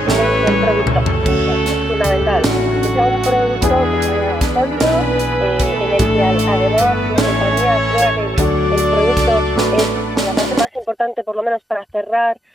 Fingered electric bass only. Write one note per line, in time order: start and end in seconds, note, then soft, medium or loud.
0.08 0.83 A1 medium
0.86 1.23 C#2 medium
1.26 2.01 D2 medium
2.05 2.41 C#2 medium
2.44 3.59 A1 medium
3.62 4.41 E2 medium
4.41 4.78 D2 medium
4.81 5.96 B1 medium
6.00 6.75 A1 loud
6.79 7.16 G1 medium
7.18 8.33 A1 medium
8.38 9.13 D2 loud
9.17 9.56 C#2 medium
9.56 10.65 A1 medium